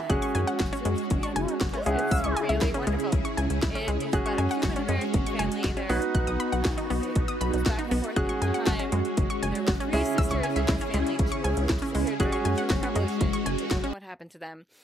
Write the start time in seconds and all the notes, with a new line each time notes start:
0.09 F#1 G#3 C#4 F#4 G#4 F#6, kick, closed hi-hat
0.22 C#6, closed hi-hat
0.35 F#2 G#5, closed hi-hat
0.47 F#5, closed hi-hat
0.60 F#1 F#4, kick, snare, closed hi-hat
0.73 C#4, closed hi-hat
0.85 F#2 G#3, closed hi-hat
0.98 closed hi-hat
1.10 F#1, kick, closed hi-hat
1.23 C#6, closed hi-hat
1.36 F#1 G#5, closed hi-hat
1.48 closed hi-hat
1.61 F#1 F#4, kick, snare, closed hi-hat
1.73 C#4, closed hi-hat
1.86 C#2 C#3 G#3 C#4 E4 G#4, closed hi-hat
1.99 closed hi-hat
2.11 C#2 E6, kick, closed hi-hat
2.24 C#2 C#6, closed hi-hat
2.37 G#5, closed hi-hat
2.49 C#2 E5, closed hi-hat
2.61 C#2 E4, kick, snare, closed hi-hat
2.74 C#4, closed hi-hat
2.87 C#2 G#3, closed hi-hat
3.00 closed hi-hat
3.12 C#2, kick, closed hi-hat
3.25 C#6, closed hi-hat
3.37 C#2 G#5, closed hi-hat
3.50 C#2, closed hi-hat
3.62 C#2 E4, kick, snare, closed hi-hat
3.75 C#4, closed hi-hat
3.88 C#2 G#3, closed hi-hat
4.00 closed hi-hat
4.13 F#1 G#3 C#4 F#4 G#4 F#6, kick, closed hi-hat
4.26 C#6, closed hi-hat
4.38 F#2 G#5, closed hi-hat
4.51 F#5, closed hi-hat
4.63 F#1 F#4, kick, snare, closed hi-hat
4.76 C#4, closed hi-hat
4.88 F#2 G#3, closed hi-hat
5.01 closed hi-hat
5.14 F#1, kick, closed hi-hat
5.26 C#6, closed hi-hat
5.39 F#1 G#5, closed hi-hat
5.52 closed hi-hat
5.64 F#1 F#4, kick, snare, closed hi-hat
5.77 C#4, closed hi-hat
5.89 B1 B3 D#4 F#4 B4, open hi-hat
6.02 closed hi-hat
6.14 B1 F#6, kick, closed hi-hat
6.27 B1 D#6, closed hi-hat
6.40 B5, closed hi-hat
6.52 B1 F#5, closed hi-hat
6.65 B1 F#4, kick, snare, closed hi-hat
6.78 D#4, closed hi-hat
6.90 B1 B3, open hi-hat
7.03 closed hi-hat
7.15 B1, kick, closed hi-hat
7.28 D#6, closed hi-hat
7.41 B1 B5, closed hi-hat
7.53 B1, closed hi-hat
7.66 B1 F#4, kick, snare, closed hi-hat
7.79 D#4, closed hi-hat
7.91 B1 B3, open hi-hat
8.04 closed hi-hat
8.16 F#1 G#3 C#4 F#4 G#4 F#6, kick, closed hi-hat
8.29 C#6, closed hi-hat
8.42 F#2 G#5, closed hi-hat
8.54 F#5, closed hi-hat
8.67 F#1 F#4, kick, snare, closed hi-hat
8.79 C#4, closed hi-hat
8.92 F#2 G#3, closed hi-hat
9.05 closed hi-hat
9.17 F#1, kick, closed hi-hat
9.30 C#6, closed hi-hat
9.42 F#1 G#5, closed hi-hat
9.55 closed hi-hat
9.68 F#1 F#4, kick, snare, closed hi-hat
9.80 C#4, closed hi-hat
9.93 C#2 C#3 G#3 C#4 E4 G#4, open hi-hat
10.05 closed hi-hat
10.18 C#2 E6, kick, closed hi-hat
10.31 C#2 C#6, closed hi-hat
10.43 G#5, closed hi-hat
10.56 C#2 E5, closed hi-hat
10.68 C#2 E4, kick, snare, closed hi-hat
10.81 C#4, closed hi-hat
10.94 C#2 G#3, closed hi-hat
11.07 closed hi-hat
11.19 C#2, kick, closed hi-hat
11.32 C#6, closed hi-hat
11.44 C#2 G#5, closed hi-hat
11.57 C#2, closed hi-hat
11.69 C#2 E4, kick, snare, closed hi-hat
11.82 C#4, closed hi-hat
11.95 C#2 G#3, open hi-hat
12.07 closed hi-hat
12.20 F#1 G#3 C#4 F#4 G#4 F#6, kick, closed hi-hat
12.32 C#6, closed hi-hat
12.45 F#2 G#5, closed hi-hat
12.58 F#5, closed hi-hat
12.70 F#1 F#4, kick, snare, closed hi-hat
12.83 C#4, closed hi-hat
12.95 F#2 G#3, closed hi-hat
13.08 closed hi-hat
13.21 F#1, kick, closed hi-hat
13.33 C#6, closed hi-hat
13.46 F#1 G#5, closed hi-hat
13.58 closed hi-hat
13.71 F#1 F#4, kick, snare, closed hi-hat
13.84 C#4, closed hi-hat